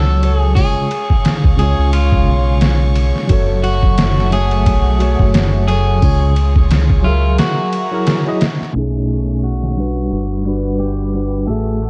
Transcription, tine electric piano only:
Already playing: F#3 F#4 A4 C#5
0.23 F#3 F#4 A4 C#5
0.55 C#3 G#3 F4 C#5
1.57 C#3 G#3 F4
1.63 C#5
3.27 F#3 F#4 A4
3.33 C#5
4.31 F#3 A3 F#4 C#5
4.99 F#3 A3 F#4 C#5
5.68 F#3 F#4 A4 C#5
6.02 C#3 G#3 F4 C#5
7.03 F#3 G#4 E5
7.08 A#4
7.91 F#3 E4 G#4 A#4
8.25 F#3 E4 G#4 D#5
8.73 B2 A3 C#4
8.77 D#4 G#4
9.77 G3 D4 F#4 B4
10.46 G3 D4 F#4 B4
11.13 G3 D4 F#4 B4
11.48 A3 F#4 G#4 E5

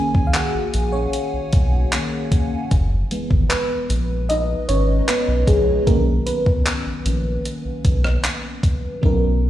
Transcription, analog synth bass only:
0.15 C#2
0.54 A#1
0.74 A#1
1.33 B1
1.53 B1
2.71 F#1
3.31 G#1
3.90 A#1
4.69 G#1
5.28 B1
5.47 A#1
5.87 B1
6.46 C#2
6.86 A#1
7.05 A#1
7.65 B1
7.85 B1
9.03 B1

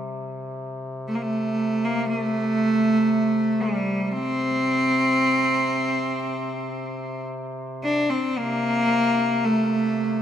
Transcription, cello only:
1.08 A3
1.15 A#3
1.21 A3
1.84 A#3
2.09 A3
3.60 G3
4.11 C4
7.83 D4
8.10 C4
8.38 A#3
9.45 A3

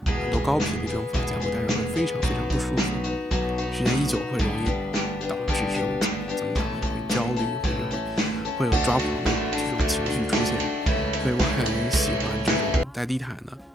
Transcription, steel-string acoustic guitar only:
0.06 E2 B2 E3 G#3 B3 G#4
0.33 E3 G#3 B3 G#4
0.59 E3 G#3 B3 G#4
0.86 E3 G#3 B3 G#4
1.13 E2 B2 E3 G#3 B3 G#4
1.40 E3 G#3 B3 G#4
1.68 E3 G#3 B3 G#4
1.95 E3 G#3 B3 G#4
2.22 B2 F#3 B3 D#4 F#4
2.49 B3 D#4 F#4
2.77 F#3 B3 D#4 F#4
3.04 B3 D#4 F#4
3.31 B2 F#3 B3 D#4 F#4
3.58 B3 D#4 F#4
3.85 F#3 B3 D#4 F#4
4.12 B3 D#4 F#4
4.39 G2 D3 G3 B3 D4 G4
4.65 G3 B3 D4 G4
4.93 G3 B3 D4 G4
5.20 G3 B3 D4 G4
5.48 G2 D3 G3 B3 D4 G4
5.75 G3 B3 D4 G4
6.01 G3 B3 D4 G4
6.28 G3 B3 D4 G4
6.56 A2 E3 A3 C#4 A4
6.82 A3 C#4 A4
7.10 E3 A3 C#4 A4
7.36 A3 C#4 A4
7.64 A2 E3 A3 C#4 A4
7.91 A3 C#4 A4
8.17 E3 A3 C#4 A4
8.45 A3 C#4 A4
8.72 D3 A3 D4 F#4
8.99 A3 D4 F#4
9.26 D3 A3 D4 F#4
9.52 A3 D4 F#4
9.78 D3 A3 D4 F#4
10.06 A3 D4 F#4
10.33 D3 A3 D4 F#4
10.59 A3 D4 F#4
10.86 C#3 E3 A3 C#4 E4
11.13 A3 C#4 E4
11.41 C#3 E3 A3 C#4 E4
11.68 A3 C#4 E4
11.94 E3 A3 C#4 E4
12.22 A3 C#4 E4
12.47 C#3 E3 A3 C#4 E4
12.74 E3 G#3 B3 G#4

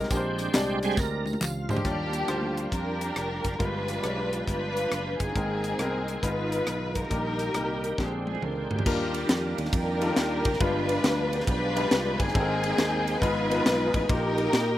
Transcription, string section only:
1.71 A#3 D4 G4
2.73 D4 G4 A#4
3.61 D4 F4 B4
4.48 D4 F4 B4
5.21 C4 D#4 G#4
6.24 D#4 F4 B4
6.96 D#4 G4 A#4
7.99 C4 D4 G4
8.28 G#4
8.43 D4 F4 A#4
8.71 A#3 D4 G4
9.74 D4 G4 A#4
10.61 D4 F4 B4
11.49 D4 F4 B4
12.20 C4 D#4 G#4
13.22 D#4 F4 B4
14.10 D#4 G4 A#4

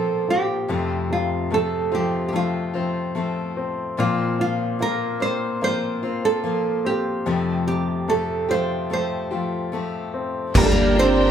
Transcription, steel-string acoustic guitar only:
Already playing: F3 A#3 C4 F4
0.68 F2 C3 F3 A3 C4 F4
1.50 F3 A3 C4 F4
1.92 F3 A3 C4 F4
2.33 F3 A3 C4 F4
2.74 F3 A3 C4 F4
3.15 F3 A3 C4 F4
3.97 A#2 F3 A#3 C4 F4
4.79 F3 A#3 C4 F4
5.20 A#3 C4 F4
5.61 F3 A#3 C4 F4
6.03 A#3 C4 F4
6.44 F3 A#3 C4 F4
7.26 F2 C3 F3 A3 C4 G4
8.08 F3 A3 C4 G4
8.49 F3 A3 C4 G4
8.90 F3 A3 C4 G4
9.31 F3 A3 C4 G4
9.72 F3 A3 C4 G4
10.54 G3 A#3 D4 F4
10.95 A#3 D4 F4

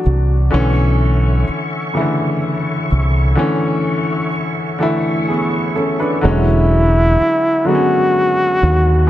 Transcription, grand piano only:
Already playing: E3 F#3 A3 D4
0.50 D3 E3 A3 C#4
1.93 C#3 E3 A3 E4
2.00 D3
3.35 D3 E3 A3 C#4
4.79 D3 E3 A3 E4
5.28 B3 G#4
5.75 C#4 A4
6.00 D4 B4
6.21 D3 F#3 G#3 C#4
7.65 D3 F#3 G#3 B3
7.75 C#4

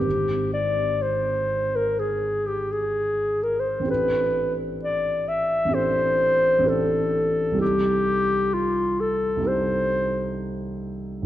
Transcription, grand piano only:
Already playing: G#1 C4
0.00 G4 C5
3.80 A1 C4 D4
3.85 G4 A4
5.65 A1 C4 D4
5.71 G4 A4
6.59 A1 C4
6.63 D4 G4 A4
7.51 C2 G3 D#4
7.57 G4 A4
9.37 C2 G3 D#4
9.43 G4 A4

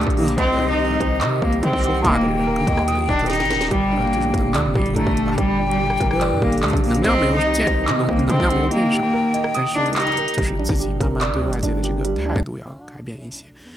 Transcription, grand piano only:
Already playing: G3 D4 G4 A#4 D5
0.17 G4
0.38 C4
0.59 D#4
0.80 G4
1.00 C5
1.21 D#5
1.42 C4
1.63 D#4
1.84 G4
2.05 D#4
2.25 G4
2.46 A#4
2.67 D#5
2.88 D#6
3.09 D#4
3.30 G4
3.50 A#4
3.71 G3
3.92 D4
4.13 G4
4.55 D5
4.75 G3
4.96 D4
5.17 G4
5.38 G3
5.59 D4
5.80 G4
6.00 A#4
6.21 D5
6.42 G3
6.63 D4
6.84 G4
7.04 C4
7.25 D#4
7.46 G4
7.67 C5
7.88 D#5
8.09 C4
8.30 D#4
8.50 G4
8.71 D#4
8.92 G4
9.13 A#4
9.34 D#5
9.55 D#6
9.75 D#4
9.96 G4
10.17 A#4
10.38 G3
10.59 D4
10.80 G4
11.00 A#4
11.21 D5
11.42 G3
11.63 D4
11.84 G4
12.05 G3
12.25 D4

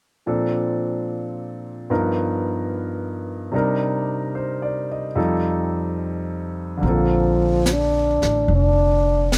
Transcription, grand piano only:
0.26 A#2 F3 C4 D4 A4
1.90 G2 F3 B3 D#4 A#4
3.52 C3 G3 D4 D#4
3.56 A#4
4.35 C5
4.62 D5
4.92 D#5
5.15 F2 F3 G3 D#4 A4
6.77 D3 A#3
6.85 C4 A4

